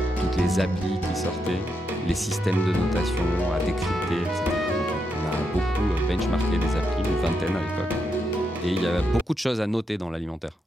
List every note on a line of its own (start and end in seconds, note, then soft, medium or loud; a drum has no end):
0.00 0.32 B1 loud
0.00 0.16 A3 soft
0.00 0.16 B3 soft
0.00 0.39 D#4 medium
0.00 0.16 F#4 soft
0.00 0.37 F#4 medium
0.00 0.40 A4 loud
0.16 0.37 B2 medium
0.16 0.37 D#3 medium
0.16 0.38 A3 medium
0.16 0.38 B3 medium
0.16 0.37 F#4 medium
0.16 cowbell medium
0.16 high conga loud
0.16 low timbale medium
0.16 low agogo medium
0.16 short guiro medium
0.38 0.78 F#2 loud
0.38 0.59 A3 soft
0.38 0.59 B3 soft
0.38 0.59 F#4 medium
0.38 0.80 B4 medium
0.38 cowbell medium
0.38 high conga soft
0.38 low conga medium
0.38 low agogo loud
0.38 short guiro medium
0.59 muted steel-string acoustic guitar stroke medium
0.59 cowbell medium
0.59 high conga soft
0.59 low conga medium
0.59 long guiro medium
0.81 1.01 F#2 medium
0.81 1.23 F#4 medium
0.81 high conga soft
0.81 low agogo medium
1.02 2.04 E2 medium
1.02 1.23 B2 medium
1.02 1.23 D#3 medium
1.02 1.24 A3 medium
1.02 1.23 B3 medium
1.02 1.23 F#4 medium
1.02 cowbell medium
1.02 high conga soft
1.02 high timbale medium
1.02 low agogo loud
1.02 short guiro medium
1.24 1.46 A3 soft
1.24 1.45 B3 soft
1.24 1.45 E4 medium
1.24 1.45 F#4 medium
1.24 cowbell medium
1.24 low timbale medium
1.24 short guiro medium
1.45 1.66 B2 medium
1.45 1.66 E3 medium
1.45 1.67 G#3 medium
1.45 1.66 B3 medium
1.45 1.66 F#4 medium
1.45 high bongo medium
1.45 high conga soft
1.45 long guiro medium
1.67 1.88 G#3 soft
1.67 1.88 B3 soft
1.67 1.88 E4 medium
1.67 1.88 F#4 soft
1.67 high bongo soft
1.67 high conga soft
1.67 high timbale medium
1.88 2.09 B2 medium
1.88 2.09 E3 medium
1.88 2.10 G#3 medium
1.88 2.10 B3 medium
1.88 2.31 F#4 medium
1.88 2.08 F#4 medium
1.88 high bongo medium
1.88 high conga medium
1.88 high timbale medium
1.88 low timbale medium
1.88 short guiro medium
2.09 2.70 G#2 loud
2.09 2.30 G#3 soft
2.09 2.31 B3 soft
2.09 2.31 F#4 medium
2.09 high bongo soft
2.09 high conga soft
2.09 short guiro medium
2.31 2.53 B4 medium
2.31 muted steel-string acoustic guitar stroke medium
2.31 high bongo medium
2.31 high conga soft
2.31 high timbale medium
2.31 long guiro medium
2.35 2.57 B4 medium
2.53 2.95 F#4 medium
2.53 2.81 A4 medium
2.53 high conga soft
2.53 high timbale medium
2.73 3.76 B1 medium
2.73 2.95 B2 medium
2.73 2.95 E3 medium
2.73 2.95 G#3 medium
2.73 2.95 B3 medium
2.73 2.94 F#4 medium
2.73 high bongo soft
2.73 low bongo medium
2.73 high conga medium
2.73 low timbale medium
2.73 short guiro medium
2.79 2.99 G#4 medium
2.95 3.17 G#3 soft
2.95 3.17 B3 medium
2.95 3.38 B3 medium
2.95 3.16 F#4 medium
2.95 3.23 B4 medium
2.95 high bongo soft
2.95 high timbale medium
2.95 short guiro medium
3.17 3.38 B2 medium
3.17 3.39 D#3 medium
3.17 3.39 A3 medium
3.17 3.39 B3 medium
3.17 3.38 F#4 medium
3.17 high bongo medium
3.17 high conga soft
3.17 high timbale medium
3.17 long guiro medium
3.22 3.40 A4 medium
3.39 3.60 A3 soft
3.39 3.60 B3 soft
3.39 3.66 C#4 medium
3.39 3.60 D#4 medium
3.39 3.60 F#4 soft
3.39 high bongo soft
3.39 high conga soft
3.60 3.81 B2 medium
3.60 3.81 D#3 medium
3.60 3.82 A3 medium
3.60 3.82 B3 medium
3.60 3.81 F#4 medium
3.60 3.80 F#4 medium
3.60 high bongo medium
3.60 high conga loud
3.60 high timbale medium
3.60 low timbale medium
3.60 short guiro medium
3.64 3.84 F#4 medium
3.81 4.42 F#2 medium
3.81 4.02 A3 soft
3.81 4.24 B3 medium
3.81 4.02 B3 soft
3.81 4.02 F#4 medium
3.81 4.09 A4 loud
3.81 high bongo soft
3.81 high conga soft
3.81 low conga medium
3.81 high timbale medium
3.81 short guiro medium
4.02 muted steel-string acoustic guitar stroke medium
4.02 high bongo medium
4.02 high conga soft
4.02 low conga medium
4.02 high timbale medium
4.02 long guiro medium
4.07 4.26 G#4 medium
4.25 4.67 D#4 medium
4.25 4.51 B4 loud
4.25 high conga soft
4.46 5.48 E2 medium
4.46 4.67 B2 medium
4.46 4.67 D#3 medium
4.46 4.67 A3 medium
4.46 4.67 B3 medium
4.46 4.66 F#4 medium
4.46 high bongo soft
4.46 low bongo medium
4.46 high timbale medium
4.46 low timbale medium
4.46 short guiro medium
4.50 4.71 D#5 loud
4.67 4.89 A3 medium
4.67 4.89 B3 soft
4.67 4.88 F#4 medium
4.67 4.89 F#4 medium
4.67 4.94 C#5 loud
4.67 high bongo soft
4.67 high conga medium
4.67 short guiro medium
4.88 5.10 B2 medium
4.88 5.10 E3 medium
4.88 5.10 G#3 medium
4.88 5.10 B3 medium
4.88 5.09 F#4 medium
4.88 high bongo medium
4.88 high conga soft
4.88 long guiro medium
4.93 5.14 B4 medium
5.10 5.32 G#3 soft
5.10 5.32 B3 soft
5.10 5.32 E4 medium
5.10 5.32 F#4 soft
5.10 5.38 A4 medium
5.10 high bongo soft
5.10 high conga soft
5.10 high timbale medium
5.32 5.53 B2 medium
5.32 5.54 E3 medium
5.32 5.54 G#3 medium
5.32 5.54 B3 medium
5.32 5.74 F#4 medium
5.32 5.53 F#4 medium
5.32 high bongo medium
5.32 high conga medium
5.32 high timbale medium
5.32 low timbale medium
5.32 short guiro medium
5.37 5.55 G#4 medium
5.54 6.14 B1 medium
5.54 5.75 G#3 soft
5.54 5.75 B3 soft
5.54 5.75 F#4 soft
5.54 5.81 F#4 loud
5.54 high bongo soft
5.54 high conga soft
5.54 short guiro medium
5.75 5.97 B4 medium
5.75 muted steel-string acoustic guitar stroke medium
5.75 high bongo medium
5.75 high conga soft
5.75 high timbale medium
5.75 long guiro medium
5.80 5.99 G#4 medium
5.97 6.25 B3 medium
5.97 6.39 F#4 medium
5.97 high conga soft
5.97 high timbale medium
6.18 7.20 B1 medium
6.18 6.40 B2 medium
6.18 6.40 E3 medium
6.18 6.40 G#3 medium
6.18 6.40 B3 medium
6.18 6.39 F#4 medium
6.18 high bongo soft
6.18 low bongo medium
6.18 high conga medium
6.18 low timbale medium
6.18 short guiro medium
6.23 6.42 E4 medium
6.40 6.62 G#3 soft
6.40 6.82 B3 medium
6.40 6.61 B3 medium
6.40 6.61 F#4 medium
6.40 6.67 G#4 medium
6.40 high bongo soft
6.40 high conga medium
6.40 high timbale medium
6.40 short guiro medium
6.61 6.83 B2 medium
6.61 6.83 D#3 medium
6.61 6.83 A3 medium
6.61 6.83 B3 medium
6.61 6.82 F#4 medium
6.61 high bongo medium
6.61 high conga soft
6.61 high timbale medium
6.61 long guiro medium
6.66 6.85 A4 loud
6.83 7.04 A3 soft
6.83 7.04 B3 soft
6.83 7.04 D#4 medium
6.83 7.04 F#4 medium
6.83 7.10 G#4 medium
6.83 high bongo soft
6.83 high conga soft
7.04 7.25 B2 medium
7.04 7.25 D#3 medium
7.04 7.26 A3 medium
7.04 7.25 B3 medium
7.04 7.26 F#4 medium
7.04 7.24 F#4 medium
7.04 high bongo medium
7.04 high conga medium
7.04 high timbale medium
7.04 low timbale medium
7.04 short guiro medium
7.08 7.27 F#4 medium
7.26 7.87 F#2 medium
7.26 7.47 A3 soft
7.26 7.68 B3 medium
7.26 7.47 B3 soft
7.26 8.30 D#4 medium
7.26 7.47 F#4 medium
7.26 high bongo soft
7.26 high conga soft
7.26 low conga medium
7.26 high timbale medium
7.26 short guiro medium
7.47 muted steel-string acoustic guitar stroke medium
7.47 high bongo medium
7.47 high conga soft
7.47 low conga medium
7.47 high timbale medium
7.47 long guiro medium
7.69 8.11 D#4 medium
7.69 high conga soft
7.90 8.92 E2 medium
7.90 8.11 B2 medium
7.90 8.11 D#3 medium
7.90 8.12 A3 medium
7.90 8.12 B3 medium
7.90 8.11 F#4 medium
7.90 high bongo soft
7.90 low bongo medium
7.90 high timbale medium
7.90 low timbale medium
7.90 short guiro medium
8.12 8.34 A3 soft
8.12 8.34 B3 soft
8.12 8.33 F#4 medium
8.12 high bongo soft
8.12 high conga medium
8.12 short guiro medium
8.33 8.55 B2 medium
8.33 8.55 E3 medium
8.33 8.55 G#3 medium
8.33 8.55 B3 medium
8.33 8.55 F#4 medium
8.33 high bongo medium
8.33 high conga soft
8.33 long guiro medium
8.55 8.77 G#3 soft
8.55 8.77 B3 soft
8.55 8.76 E4 medium
8.55 8.76 F#4 soft
8.55 high bongo soft
8.55 high conga soft
8.55 high timbale medium
8.77 8.98 B2 medium
8.77 8.98 E3 medium
8.77 8.99 G#3 medium
8.77 8.99 B3 medium
8.77 9.18 F#4 medium
8.77 8.98 F#4 medium
8.77 9.01 F#4 medium
8.77 high bongo medium
8.77 high conga medium
8.77 high timbale medium
8.77 low timbale medium
8.77 short guiro medium
8.97 9.21 B1 medium
8.97 9.20 G#3 soft
8.97 9.20 B3 medium
8.97 9.19 F#4 soft
8.97 9.21 G#4 medium
8.97 high bongo soft
8.97 high conga soft
8.97 short guiro medium